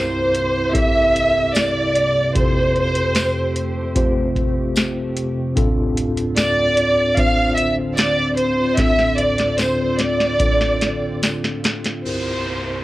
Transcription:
Already playing: C2 G2 C3 A#3 C4 E4 G4 A#4 C5
0.35 closed hi-hat
0.72 C4 E4 G4 A4 E5, kick, closed hi-hat
1.16 closed hi-hat
1.55 D5, snare, closed hi-hat, tambourine
1.96 closed hi-hat
2.34 F2 C3 A3 C4 F4 G4 A4 C5, kick, closed hi-hat
2.76 closed hi-hat
2.95 closed hi-hat
3.15 snare, closed hi-hat, tambourine
3.56 closed hi-hat
3.95 C4 F4 G4 C5, kick, closed hi-hat
4.36 kick, closed hi-hat
4.76 snare, closed hi-hat, tambourine
5.17 closed hi-hat
5.56 D2 A2 D3 C4 D4 F4 A4, kick, closed hi-hat
5.97 closed hi-hat
6.17 closed hi-hat
6.37 D5, snare, closed hi-hat, tambourine
6.77 closed hi-hat
7.16 C4 D4 F4 C5 F5, kick, closed hi-hat
7.55 E5, closed hi-hat
7.95 D5, closed hi-hat, tambourine
7.99 snare
8.36 C5, closed hi-hat
8.77 D2 A2 C4 D4 F4 A4 E5, kick, snare, closed hi-hat
8.99 snare
9.17 D5, closed hi-hat
9.38 snare, closed hi-hat
9.57 C5, snare, closed hi-hat, tambourine
9.99 D5, snare, closed hi-hat
10.20 snare
10.40 C4 D4 F4 A4, kick, closed hi-hat
10.61 snare
10.81 snare, closed hi-hat
11.23 snare, closed hi-hat, tambourine
11.44 snare
11.64 snare, closed hi-hat
11.84 snare, closed hi-hat
12.04 C2 G2 C3 A#3 C4 E4 G4 A#4 C5, downlifter

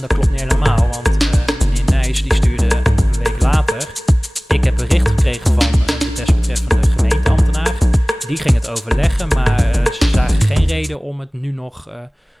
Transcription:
0.11 F#1, cross-stick, shaker
0.23 kick, shaker
0.38 shaker
0.51 F#1, cross-stick, shaker
0.66 cross-stick, mid tom, shaker
0.78 kick, shaker
0.93 shaker
1.06 G#1, cross-stick, shaker
1.21 snare, shaker
1.33 kick, shaker
1.48 cross-stick, snare, shaker
1.61 F#1, shaker
1.76 shaker
1.88 G#1, kick, shaker
2.04 shaker
2.16 shaker
2.31 G#1, cross-stick, shaker
2.43 kick, shaker
2.58 B1, shaker
2.71 cross-stick, shaker
2.86 B1, cross-stick, mid tom, shaker
2.98 G#1, kick, shaker
3.14 shaker
3.26 cross-stick, shaker
3.41 G#1, shaker
3.53 kick, shaker
3.68 cross-stick, shaker
3.81 shaker
3.96 shaker
4.08 kick, shaker
4.24 shaker
4.36 shaker
4.51 B1, cross-stick, shaker
4.63 kick, shaker
4.79 shaker
4.91 B1, shaker
5.06 cross-stick, mid tom, shaker
5.18 kick, shaker
5.34 shaker
5.46 C#2, shaker
5.61 snare, shaker
5.74 kick, shaker
5.89 cross-stick, snare, shaker
6.01 B1, snare, shaker
6.16 shaker
6.28 A#1, kick, shaker
6.44 shaker
6.56 shaker
6.71 A#1, cross-stick, shaker
6.83 kick, shaker
6.99 B1, shaker
7.11 cross-stick, shaker
7.26 B1, cross-stick, mid tom, shaker
7.38 A#1, kick, shaker
7.54 shaker
7.66 cross-stick, shaker
7.81 A#1, shaker
7.94 kick, shaker
8.09 cross-stick, shaker
8.21 shaker
8.37 shaker
8.49 kick, shaker
8.64 shaker
8.76 shaker
8.91 F#1, cross-stick, shaker
9.04 kick, shaker
9.19 shaker
9.31 F#1, cross-stick, shaker
9.46 cross-stick, mid tom, shaker
9.59 G#1, kick, shaker
9.74 F#1, shaker
9.86 cross-stick, shaker
10.01 A1, snare, shaker
10.14 F#1, kick, high tom, shaker
10.29 G#1, shaker
10.41 mid tom, shaker
10.56 F#1, floor tom, shaker
10.69 shaker
10.84 shaker

